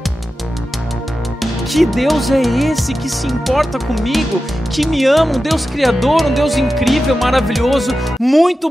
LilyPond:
<<
  \new Staff \with { instrumentName = "Soft synth lead" } { \time 4/4 \key bes \mixolydian \tempo 4 = 88 r1 | r1 | r8 ces''8 d''4 ees''4 ces''4 | }
  \new Staff \with { instrumentName = "Analog synth pad" } { \time 4/4 \key bes \mixolydian <d bes f' bes'>1~ | <d bes f' bes'>1 | <ees ces' aes' ces''>1 | }
  \new Staff \with { instrumentName = "Clean electric guitar" } { \time 4/4 \key bes \mixolydian r1 | r1 | ees8 aes8 ces'8 ees'8 ees8 aes8 ces'8 ees'8 | }
  \new Staff \with { instrumentName = "Analog synth bass" } { \clef bass \time 4/4 \key bes \mixolydian bes,,8 bes,,8 bes,,8 bes,,8 bes,,8 bes,,8 bes,,8 bes,,8 | bes,,8 bes,,8 bes,,8 bes,,8 bes,,8 bes,,8 bes,,8 bes,,8 | ces,8 ces,8 ces,8 ces,8 ces,8 ces,8 ces,8 ces,8 | }
  \new DrumStaff \with { instrumentName = "Drums" } \drummode { \time 4/4 <hh bd>16 hh16 hh16 hh16 hh16 hh16 hh16 hh16 <hh sn>16 hh16 hh16 hh16 <hh sn>16 hh16 hh16 hh16 | <hh bd>16 hh16 hh16 hh16 <hh bd>16 hh16 hh16 hh16 <hh sn>16 hh16 hh16 hh16 hh16 hh16 hh16 hh16 | <hh bd>16 hh16 hh16 hh16 hh16 hh16 hh16 hh16 <hh sn>16 hh16 hh16 hh16 <hh bd>16 hh16 hh16 hh16 | }
>>